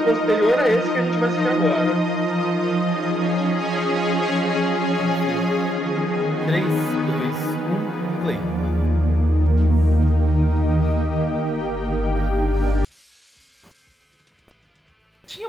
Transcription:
0.00 5.00 F3 medium
0.00 3.06 D#4 medium
0.00 3.01 A#4 medium
0.00 7.14 D#5 medium
2.15 8.20 G#4 medium
2.27 5.85 C#4 medium
4.97 7.13 D#3 medium
5.44 7.12 B3 medium
7.12 8.20 F3 medium
7.27 12.85 A#3 medium
8.17 11.36 D#2 medium
8.17 11.40 D#3 medium
8.17 12.85 D#3 medium
8.17 12.85 A#3 medium
8.88 12.85 G4 medium
9.63 11.41 D#5 medium
11.40 12.85 G1 medium
11.40 12.85 D4 medium

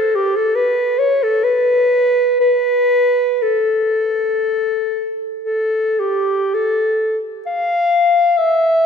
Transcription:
0.00 0.17 A4 medium
0.16 0.38 G4 medium
0.36 0.57 A4 medium
0.55 1.00 B4 medium
0.99 1.25 C#5 medium
1.23 1.45 A4 medium
1.44 2.40 B4 medium
2.40 3.44 B4 medium
3.43 5.27 A4 medium
5.44 6.01 A4 medium
6.00 6.56 G4 medium
6.55 7.19 A4 medium
7.46 8.39 F5 medium
8.38 8.85 E5 medium

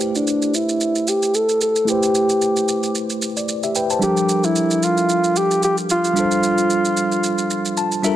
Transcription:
0.00 1.82 A3 medium
0.00 1.83 E4 medium
0.00 0.17 G4 loud
0.00 1.84 G4 medium
0.00 1.85 B4 medium
0.00 1.86 C5 medium
0.00 shaker medium
0.15 0.56 D4 medium
0.15 shaker soft
0.27 shaker medium
0.42 shaker medium
0.54 1.10 E4 medium
0.54 shaker medium
0.69 shaker soft
0.81 shaker medium
0.95 shaker soft
1.08 1.36 G4 medium
1.08 shaker medium
1.23 shaker medium
1.34 1.61 A4 loud
1.34 shaker medium
1.49 shaker soft
1.61 1.90 A4 loud
1.61 shaker medium
1.76 shaker medium
1.85 3.70 A3 medium
1.85 3.71 E4 medium
1.85 3.19 G4 medium
1.85 2.95 G4 loud
1.85 shaker medium
1.90 3.20 B4 medium
1.90 3.21 C5 medium
2.03 shaker medium
2.15 shaker medium
2.30 shaker medium
2.42 shaker medium
2.57 shaker soft
2.69 shaker medium
2.83 shaker soft
2.95 shaker medium
3.10 shaker soft
3.22 shaker medium
3.37 3.62 D5 medium
3.37 shaker medium
3.49 shaker medium
3.63 3.75 G4 medium
3.63 3.75 E5 medium
3.63 shaker soft
3.75 3.90 B4 medium
3.75 3.90 G5 medium
3.75 shaker medium
3.90 4.16 C5 medium
3.90 4.16 A5 medium
3.90 shaker medium
3.99 6.13 F3 medium
3.99 6.11 G3 medium
3.99 6.12 D4 medium
3.99 4.46 G4 loud
3.99 shaker medium
4.04 6.14 A4 medium
4.04 6.14 A#4 medium
4.17 shaker medium
4.29 shaker medium
4.44 4.85 E4 loud
4.44 shaker medium
4.56 shaker medium
4.71 shaker medium
4.83 5.39 F4 loud
4.83 shaker medium
4.98 shaker soft
5.09 shaker medium
5.24 shaker soft
5.36 5.63 G4 medium
5.36 shaker medium
5.51 shaker medium
5.63 5.76 G4 loud
5.63 shaker medium
5.78 shaker soft
5.90 8.01 F4 loud
5.90 shaker medium
6.05 shaker medium
6.13 7.99 G3 medium
6.13 8.00 D4 medium
6.13 8.00 F4 medium
6.13 shaker medium
6.18 8.01 A4 medium
6.18 8.02 C5 medium
6.31 shaker medium
6.43 shaker medium
6.58 shaker medium
6.70 shaker medium
6.85 shaker medium
6.97 shaker medium
7.12 shaker soft
7.24 shaker medium
7.38 shaker soft
7.51 shaker medium
7.65 shaker medium
7.77 8.02 A5 medium
7.77 shaker medium
7.92 shaker soft
8.03 8.16 G3 medium
8.03 8.16 D4 soft
8.03 8.16 F4 medium
8.03 8.16 A4 medium
8.03 8.16 A#4 medium
8.03 8.16 E5 medium
8.03 shaker medium

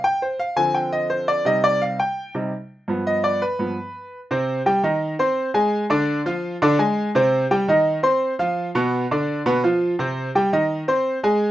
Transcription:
0.04 0.21 G5 loud
0.22 0.39 C5 medium
0.40 0.57 F5 medium
0.56 1.42 D3 medium
0.56 1.42 F3 medium
0.56 1.42 C4 medium
0.56 0.74 G#5 loud
0.75 0.92 G5 medium
0.93 1.10 D#5 medium
1.10 1.27 C5 medium
1.28 1.45 D5 medium
1.45 1.96 C3 medium
1.45 1.97 G3 medium
1.45 1.97 D#4 medium
1.45 1.63 D#5 loud
1.64 1.81 D5 loud
1.82 1.99 F5 medium
2.00 2.33 G5 medium
2.35 2.51 C3 medium
2.35 2.51 G3 soft
2.35 2.51 D#4 medium
2.88 3.39 G2 medium
2.88 3.39 F3 soft
2.88 3.40 B3 medium
3.07 3.24 D#5 loud
3.24 3.41 D5 medium
3.42 4.18 B4 medium
3.59 3.75 G2 soft
3.59 3.76 F3 soft
3.59 3.76 B3 medium
4.31 4.60 C3 medium
4.31 4.60 C4 medium
4.31 4.60 C5 medium
4.66 4.81 G3 medium
4.66 4.81 G4 medium
4.66 4.81 G5 medium
4.83 5.13 D#3 medium
4.83 5.13 D#4 medium
4.83 5.13 D#5 medium
5.19 5.49 C4 medium
5.19 5.49 C5 medium
5.19 5.49 C6 medium
5.54 5.84 G#3 medium
5.54 5.84 G#4 medium
5.54 5.84 G#5 medium
5.90 6.19 D3 medium
5.90 6.20 D4 medium
5.90 6.20 D5 medium
6.26 6.55 F3 medium
6.26 6.55 F4 medium
6.26 6.55 F5 medium
6.62 6.76 D3 loud
6.62 6.76 D4 loud
6.62 6.77 D5 medium
6.79 7.08 G#3 medium
6.79 7.08 G#4 medium
6.79 7.08 G#5 medium
7.15 7.44 C3 medium
7.15 7.44 C4 medium
7.15 7.45 C5 medium
7.51 7.65 G3 medium
7.51 7.65 G4 medium
7.51 7.65 G5 medium
7.68 7.97 D#3 medium
7.68 7.98 D#4 medium
7.68 7.98 D#5 medium
8.03 8.32 C4 medium
8.03 8.33 C5 medium
8.03 8.33 C6 medium
8.39 8.68 F3 medium
8.39 8.68 F4 medium
8.39 8.68 F5 medium
8.75 9.04 B2 loud
8.75 9.04 B3 medium
8.75 9.04 B4 medium
9.11 9.40 D3 medium
9.11 9.40 D4 medium
9.11 9.40 D5 medium
9.46 9.60 B2 medium
9.46 9.60 B3 medium
9.46 9.61 B4 medium
9.64 9.93 F3 medium
9.64 9.93 F4 medium
9.64 9.93 F5 medium
9.99 10.28 C3 medium
9.99 10.28 C4 medium
9.99 10.29 C5 medium
10.35 10.50 G3 medium
10.35 10.50 G4 medium
10.35 10.50 G5 medium
10.53 10.82 D#3 medium
10.53 10.82 D#4 medium
10.53 10.82 D#5 medium
10.88 11.17 C4 medium
10.88 11.17 C5 medium
10.88 11.18 C6 medium
11.23 11.50 G#3 medium
11.23 11.50 G#4 medium
11.23 11.50 G#5 medium

